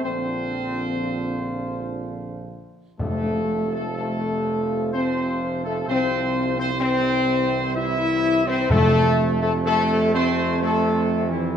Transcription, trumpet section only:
\new Staff \with { instrumentName = "Trumpet section" } { \time 3/4 \key f \major \tempo 4 = 62 c''2~ c''8 r8 | a'8. a'16 a'4 c''8. a'16 | c''8. c''16 c''4 e''8. c''16 | a'8. a'16 a'8 c''8 \tuplet 3/2 { a'4 e'8 } | }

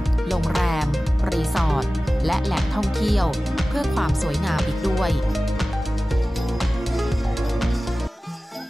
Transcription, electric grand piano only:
\new Staff \with { instrumentName = "Electric grand piano" } { \time 4/4 \key bes \dorian \tempo 4 = 119 ees'16 bes'16 ees'16 ees'16 bes'16 ees'16 ees'16 c''16 ees'16 ees'16 bes'16 ees'16 ees'16 g'16 ees'16 ees'16 | c''16 c'16 c'16 c'16 r16 c'16 c'16 bes'16 c'16 c'16 r16 c'16 c'16 c'16 g'16 ees'16 | ees'16 c''16 ees'16 ees'16 c''16 ees'16 ees'16 c''16 ees'16 ees'16 ees''16 ees'16 ees'16 g''16 ees'16 ees'16 | bes'16 bes16 bes16 bes16 r16 bes16 bes16 aes'16 bes16 bes16 r16 bes16 bes16 bes16 f'16 ees'16 | }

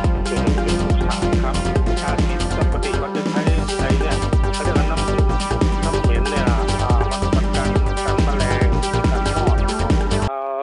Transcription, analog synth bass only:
\new Staff \with { instrumentName = "Analog synth bass" } { \clef bass \time 4/4 \key f \mixolydian \tempo 4 = 140 r16 f,,16 r16 c,16 r8 f,,16 f,,16 r16 f,,16 r16 f,,16 r8 f,,16 f,,16 | r16 a,,16 r16 a,,16 r8 f,,16 f,,16 r16 f,,16 r16 f,,16 r4 | r16 g,,16 r16 f,,16 r8 g,,16 g,,16 r16 g,,16 r16 g,,16 r8 g,,16 g,,16 | r16 bes,,16 r16 bes,,16 r8 g,,16 g,,16 r16 f,,16 r16 f,,16 r8 g,,16 g,,16 |
r16 g,,16 r16 f,,16 r8 g,,16 g,,16 r16 g,,16 r16 g,,16 r8 g,,16 g,,16 | r16 bes,,16 r16 bes,,16 r8 g,,16 g,,16 r16 f,,16 r16 f,,16 r8 g,,16 g,,16 | }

